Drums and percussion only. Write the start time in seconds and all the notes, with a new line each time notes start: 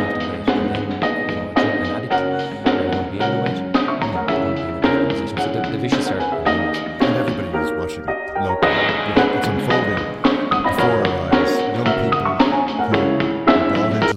0.20 closed hi-hat
0.47 snare, closed hi-hat
0.75 kick, closed hi-hat
0.89 snare
1.02 kick, closed hi-hat
1.29 kick, closed hi-hat
1.56 snare, closed hi-hat
1.84 closed hi-hat
2.11 closed hi-hat
2.39 closed hi-hat
2.66 snare, closed hi-hat
2.93 kick, closed hi-hat
3.20 closed hi-hat
3.46 kick, closed hi-hat
3.74 snare, closed hi-hat
4.02 kick, closed hi-hat
4.28 kick, closed hi-hat
4.56 closed hi-hat
4.84 snare, closed hi-hat
5.10 kick, closed hi-hat
5.37 kick, closed hi-hat
5.64 kick, closed hi-hat
5.92 snare, closed hi-hat
6.20 closed hi-hat
6.46 closed hi-hat
6.74 closed hi-hat
7.01 snare, closed hi-hat
7.28 kick, closed hi-hat
8.63 kick, crash
8.89 kick, closed hi-hat
9.16 snare, closed hi-hat
9.43 kick, closed hi-hat
9.58 snare
9.70 kick, closed hi-hat
9.97 kick, closed hi-hat
10.24 snare, closed hi-hat
10.52 kick, closed hi-hat
10.66 snare
10.79 kick, closed hi-hat
11.05 kick, closed hi-hat
11.32 snare, closed hi-hat
11.59 closed hi-hat
11.73 snare
11.86 kick, closed hi-hat
12.12 kick, closed hi-hat
12.40 snare, closed hi-hat
12.68 closed hi-hat
12.94 kick, closed hi-hat
13.20 kick, closed hi-hat
13.48 snare, closed hi-hat
13.75 kick, closed hi-hat
13.90 snare
14.02 kick, closed hi-hat